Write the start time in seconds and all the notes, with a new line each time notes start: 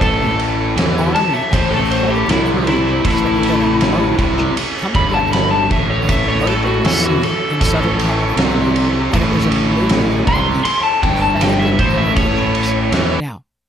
Already playing: A1 A2
0.00 E4 A4 C#5, kick, ride
0.39 ride
0.76 E2 E3, snare, ride
1.14 A5, muted overdriven electric guitar stroke, muted fingered electric bass stroke, ride
1.33 E5
1.52 A1 A2 C5, kick, ride
1.71 A4
1.91 C5, ride
2.10 G4
2.28 C2 C3 E4, snare, ride
2.67 E4, ride
3.04 A1 A2 E4 A4 C#5, kick, ride
3.43 ride
3.81 snare, ride
4.17 C2 C3, kick, ride
4.56 muted fingered electric bass stroke, muted overdriven electric guitar stroke, ride
4.94 G1 G2 B5, kick, ride
5.14 A5
5.33 B5, snare, ride
5.51 A5
5.70 A1 A2 E5, kick, ride
5.90 C#5
6.09 E4 A4 C#5 E5, kick, ride
6.28 C#5
6.47 A4, ride
6.65 F#4
6.85 E2 E3 A4, snare, ride
7.04 F#4
7.23 A4, muted fingered electric bass stroke, muted overdriven electric guitar stroke, ride
7.61 A1 A2, kick, ride
7.99 ride
8.36 C2 C3, snare, ride
8.76 ride
9.13 A1 A2 E4 A4 C#5, kick, ride
9.52 ride
9.89 snare, ride
10.27 C2 C3 C6, kick, ride
10.65 C6, muted fingered electric bass stroke, muted overdriven electric guitar stroke, ride
10.83 A5
11.03 G1 G2 G5, kick, ride
11.22 A5
11.41 G5, snare, ride
11.59 E5
11.79 A1 A2 C5, kick, ride
11.97 E5
12.16 A4 C#5 E5, kick, ride
12.55 ride
12.92 E2 E3, snare, ride